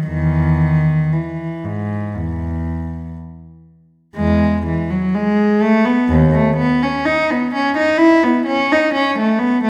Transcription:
cello
0.07 E2 D#3
1.12 E3
1.64 G#2
2.15 E2
4.15 E2 G#3
4.66 E3
4.90 F#3
5.14 G#3
5.62 A3
5.85 B3
6.08 D#2
6.33 A3
6.57 B3
6.82 C#4
7.05 D#4
7.30 B3
7.54 C#4
7.77 D#4
7.97 E4
8.23 B3
8.46 C#4
8.72 D#4
8.94 C#4
9.18 A3
9.39 B3
9.63 A3

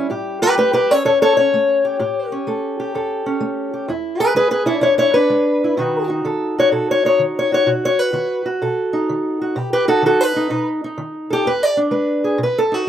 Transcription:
steel-string acoustic guitar
Already playing: G3
0.10 A2 G4
0.42 G4 B4
0.58 A3 G4 B4
0.73 G4 B4
0.91 C#4 A4 C#5
1.05 E2 A4 C#5
1.22 A4 C#5
1.37 C#4 C#5
1.54 A3
1.85 G4
1.99 A2 G4
2.32 C#4
2.47 A3 A4
2.80 G4
2.95 E2 A4
3.26 C#4
3.40 A3
3.74 G4
3.88 E2 E4
4.20 G#4 B4
4.35 G#3 G#4 B4
4.51 G#4 B4
4.66 D4 E4 C#5
4.81 E2 E4 C#5
4.98 E4 C#5
5.14 D4 B4
5.30 G#3
5.64 E4
5.77 B2 D#3 D#4 F#4
6.10 D#4
6.25 D#3 A4
6.58 F#4 C#5
6.72 B2 A4
6.91 C#5
7.05 D#4 C#5
7.19 D#3
7.39 C#5
7.52 F#4 C#5
7.66 B2 F#4
7.85 C#5
7.99 B4
8.13 D#3 F#4
8.46 F#4
8.62 B2 A4
8.93 D#4
9.09 D#3
9.41 F#4
9.56 B2 G4 B4
9.73 G4 B4
9.88 D#4 F#4 A4
10.02 D#3 F#4
10.06 A4
10.21 B4
10.36 D#4
10.50 B2 D#4
10.84 D#4
10.98 D#3
11.30 G4 A4
11.45 E2 B4
11.63 D5
11.77 D4
11.91 G#3 B4
12.24 G#4
12.38 B2
12.43 B4
12.58 A4
12.72 D#4 F#4

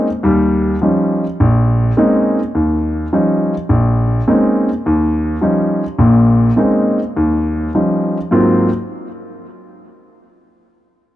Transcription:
grand piano
0.23 D#2 G3
0.82 F3 G3 C#4 D#4
1.40 A#1
1.97 G#3 A#3 C4 C#4 D#4
2.55 D#2
3.13 F3 G3 C#4 D#4
3.69 A#1
4.28 G#3 A#3 C4 C#4 D#4
4.86 D#2
5.41 F3 G3 C#4 D#4
5.98 A#1 A#2
6.56 G#3 A#3 C4 C#4 D#4
7.17 D#2
7.75 F3 G3 C#4 D#4
8.31 G#2 F#3 A#3 C4 F4

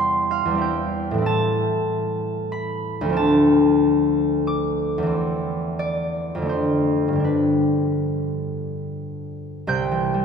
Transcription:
harp
Already playing: E2 G3 C4 E4 E5 G5
0.00 C6
0.31 F5
0.45 E2
0.51 G3 C4
0.58 E4 G5
1.11 A2 E3
1.18 C4 E4
1.26 A5
2.52 B5
3.01 D2
3.06 F3 C4
3.12 D4
3.17 A5
4.47 D6
4.98 E2
5.03 E3 C4
5.79 D5
6.35 F2 D3
6.42 A3 D4
6.49 C5
7.08 G2
7.13 D3 G3
7.19 D4
7.24 B4
9.67 C2 C3 G5 G6
9.92 E3
10.14 G3

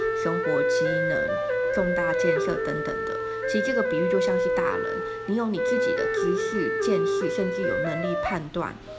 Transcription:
clarinet
0.00 A4
0.44 B4
0.85 C5
1.28 D5
1.50 B4
1.70 C5
2.14 B4
2.37 G4
2.56 A4
3.43 C5
3.85 B4
4.71 A4
5.56 B4
5.97 A4
6.17 G4
6.38 A4
6.81 G4
7.21 B4
7.64 C5
7.85 E5
8.04 D5
8.26 F#5

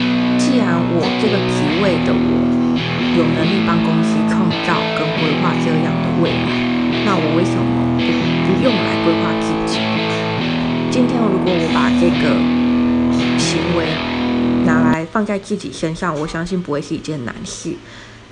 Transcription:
overdriven electric guitar
Already playing: B2 F#3 B3
1.03 B2 F#3 B3
1.24 B2 F#3 B3
1.67 E2 B2 E3
2.77 E2 B2 E3
3.00 E2 B2 E3
3.42 A2 E3 A3
4.51 A2 E3 A3
4.72 A2 E3 A3
5.16 E2 B2 E3
6.25 E2 B2 E3
6.47 E2 B2 E3
6.91 E2 B2 E3
7.99 E2 B2 E3
8.21 E2 B2 E3
8.64 A2 E3 A3
9.73 A2 E3 A3
9.95 A2 E3 A3
10.38 E2 B2 E3
11.47 E2 B2 E3
11.69 E2 B2 E3
12.12 E2 B2 E3
13.19 E2 B2 E3
13.41 E2 B2 E3
13.84 E2 B2 E3

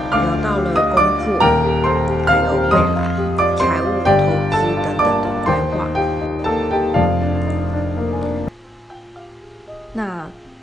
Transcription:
grand piano
Already playing: C2 D#4 F4 G4 C5 D5 G5 A5 C6 D6 G6
0.12 D2 F5 D6 F6
0.35 F4
0.56 G4
0.76 F4 D#5 D#6
0.97 D4 D5 D6
1.20 F4
1.40 D#1 D#2 A#4 G5 A#5
1.64 G4
1.84 A4 C5 C6
2.07 G4
2.27 C4 F5 F6
2.52 G4
2.71 F2 D#5 C6 D#6
2.96 F4
3.17 G4
3.39 F4 D5 D6
3.60 C4 C5 C6
3.85 F4
4.05 G1 G2 G4 D5 G5
4.31 F4
4.52 G4 A4 A5
4.77 F4
4.99 A#3 D5 D6
5.25 F4
5.46 D#2 C5 G5 C6
5.72 D#4
5.95 F4 G4 G5
6.21 D#4
6.44 A#3 A4 A5
6.71 D#4 G4 G5
6.94 F1 F2 F4 D5 F5
7.22 D4
7.47 D#4
7.73 D4
7.97 A#3
8.22 D4

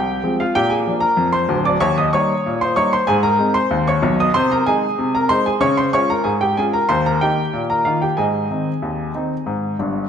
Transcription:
upright piano
Already playing: C2 G4 G5
0.23 F3 G#3 C4
0.40 F4 F5
0.55 A#2 G4 G5
0.70 G#4 G#5
0.87 F3 A#3 D4
1.00 A#4 A#5
1.17 F2
1.33 C5 C6
1.49 D1 D2
1.65 D5 D6
1.80 D#2 C#5 C#6
1.98 D#5 D#6
2.13 G3 A#3 D#4 C#5 C#6
2.46 A#2
2.61 C5 C6
2.76 G3 A#3 D#4 C#5 C#6
2.93 C5 C6
3.07 G#2 G#4 G#5
3.23 A#4 A#5
3.39 G#3 C4 D#4
3.54 C5 C6
3.71 D#2
3.88 C#5 C#6
4.02 B1 B2
4.20 D#5 D#6
4.34 C3 C5 C6
4.51 A#4 A#5
4.66 G#3 D#4 G#4 G#5
4.98 C3
5.15 A#4 A#5
5.29 G#3 D#4 C5 C6
5.46 G#4 G#5
5.60 C#3 C#5 C#6
5.77 C5 C6
5.93 G#3 C#4 F4 C#5 C#6
6.10 A#4 A#5
6.24 G#2 G#4 G#5
6.41 G4 G5
6.57 G#3 C#4 F4 G#4 G#5
6.73 A#4 A#5
6.89 D#2 C5 C6
7.06 A#4 A#5
7.21 D#3 A#3 D#4 G4 G5
7.53 A#2
7.70 A#4 A#5
7.85 D#3 A#3 D#4 F4 F5
8.02 G4 G5
8.17 G#2 G#4 D#5 G#5
8.51 D#3 C4 D#4
8.82 D#2
9.15 D#3 C4 D#4
9.46 G#2
9.79 G1 G2

